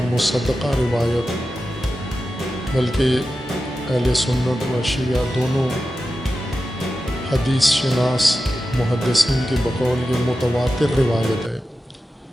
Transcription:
Already playing: A2 E3
0.01 C#4 E4, muted distorted electric guitar stroke
0.06 A3
0.16 A1 A2 E3 A3 C#4 E4, snare, ride, cowbell
0.20 C#4 E4
0.31 A3 C#4 E4
0.43 F#1 E3 A3 C#4 E4, kick, ride
0.47 C#4 E4
0.58 A3 C#4 E4
0.72 E1 E3 G#3 B3 E4 B4, kick, ride, cowbell
0.99 E1 E3 G#3 B3 C#5, ride
1.03 E4
1.13 G#3 B3 E4
1.27 E1 E3 G#3 B3 E4, snare, ride, cowbell
1.55 G#1 E3 G#3 B3 E4 C#5, ride
1.68 B3 E4, muted distorted electric guitar stroke, snare
1.72 G#3
1.81 F#1 F#3 A3 C#4 F#4, kick, ride, cowbell
1.95 A3 C#4 F#4
2.09 F#1 F#3 A3 C#4 F#4 C#5, kick, ride
2.23 A3 C#4 F#4, muted distorted electric guitar stroke
2.37 F#1 F#3 A3 C#4 F#4, snare, ride, cowbell
2.51 A3 C#4 F#4
2.66 F#1 F#3 A3 C#4 F#4 E5, kick, ride
2.79 A3 C#4 F#4
2.93 D2 D3 A3 D4 F#4, kick, ride, cowbell
2.98 D5
3.20 D2 D3 A3 D4 F#4, ride
3.27 A4
3.34 A3 D4 F#4
3.48 D2 D3 A3 D4 F#4, snare, ride, cowbell
3.76 D2 D3 A3 D4 F#4, ride
3.89 F#4, muted distorted electric guitar stroke, snare
3.93 A3 D4
4.05 A1 A2 E3 A3 C#4, kick, ride, cowbell
4.09 E4
4.17 A3 C#4 E4
4.30 F#2 E3 A3 C#4, kick, ride
4.34 A3 C#4 E4
4.44 E4, muted distorted electric guitar stroke
4.49 A3 C#4
4.57 A1 A2 E3, snare, ride, cowbell
4.61 E3 A3 C#4 E4
4.74 A3 C#4 E4
4.88 E1 E3 A3 C#4 E4, kick, ride
5.02 A3 C#4 E4
5.15 E1 E2 B2 E3 G#3 B3 E4 B4, kick, crash, cowbell
5.41 E1 E2 B2 E3 G#3 B3 C#5, ride
5.46 E4
5.56 G#3 B3 E4
5.69 E1 E2 B2 E3 G#3 B3, snare, ride, cowbell
5.73 E4
5.97 G#1 E2 B2 E3 G#3 B3 E4 C#5, ride
6.10 B3 E4, muted distorted electric guitar stroke
6.15 G#3
6.24 F#1 F#2 C#3 F#3 A3 C#4, kick, ride, cowbell
6.29 F#4
6.37 A3 C#4 F#4
6.52 F#1 F#2 C#3 F#3 A3 C#4 F#4 C#5, kick, ride
6.66 A3 C#4 F#4, muted distorted electric guitar stroke
6.78 F#1 F#2 C#3 F#3 A3 C#4, snare, ride, cowbell
6.83 F#4
6.93 A3 C#4 F#4
7.05 E2 F#2 C#3 F#3 A3 E5, kick, ride
7.10 C#4 F#4
7.20 C#4 F#4
7.24 A3
7.33 D2 D3 A3 D4 D5, kick, ride, cowbell
7.38 D4 F#4
7.62 D2 D3 A3 D4 F#4 E5, ride
7.77 A3 D4 F#4
7.89 D2 D3 A3 D4, snare, ride, cowbell
7.94 F#4
8.19 B1 D3 A3 D4 F#4 E5, ride
8.32 A3 D4 F#4, muted distorted electric guitar stroke
8.45 A1 A2 E3 A3, kick, ride, cowbell
8.49 C#4 E4
8.59 A3 C#4 E4
8.72 F#2 A2 E3 A3 C#4 E5, kick, ride
8.76 E4
8.86 A3 C#4 E4, muted distorted electric guitar stroke
9.00 A1 A2 E3 A3 C#4 E4, snare, ride, cowbell
9.14 A3 C#4 E4
9.26 D2 A2 E3 A3 C#4, kick, ride
9.30 E4 F#5
9.41 A3 C#4 E4
9.55 E1 E2 B2 E3 G#3 B3 E4 B4, kick, ride, cowbell
9.83 E1 E2 B2 E3 G#3 B3 E4 C#5, ride
9.96 G#3 B3 E4
10.10 E1 E2 B2 E3 G#3 B3 E4, ride, cowbell
10.14 snare
10.37 F1 E2 B2 E3 G#3 B3 E4 C#5, ride
10.51 G#3 B3 E4 B4, muted distorted electric guitar stroke
10.56 snare
10.65 F#1 F#2 C#3 F#3 A3 C#4 F#4, kick, ride, cowbell
10.78 A3 C#4 F#4
10.93 F#1 F#2 C#3 F#3 A3 C#4 F#4 C#5, kick, ride
11.06 A3 C#4 F#4, muted distorted electric guitar stroke
11.18 F#1 F#2 C#3 F#3 A3 C#4 F#4, cowbell
11.23 snare, ride
11.33 A3 C#4 F#4

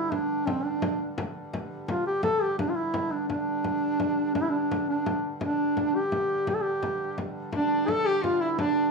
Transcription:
Already playing: G2 D3 E4
0.11 D4, frame drum
0.46 C4, frame drum
0.64 D4
0.82 frame drum
0.99 frame drum
1.18 frame drum
1.53 frame drum
1.88 F4, frame drum
2.06 G4, frame drum
2.23 A4, frame drum
2.42 G4, frame drum
2.58 D4, frame drum
2.69 F4
2.76 E4
2.94 frame drum
3.11 D4
3.28 G2 D3 D4, frame drum
3.64 frame drum
4.00 frame drum
4.18 frame drum
4.35 D4, frame drum
4.42 E4
4.50 D4
4.71 frame drum
4.89 D4
5.06 frame drum
5.24 frame drum
5.41 D4, frame drum
5.77 frame drum
5.95 G4
6.12 frame drum
6.30 frame drum
6.47 G4, frame drum
6.54 A4
6.62 G4
6.83 frame drum
7.00 frame drum
7.18 frame drum
7.52 G2 D3 D4, frame drum
7.88 A4, frame drum
8.06 G4
8.23 F4, frame drum
8.41 E4, frame drum
8.59 D4, frame drum

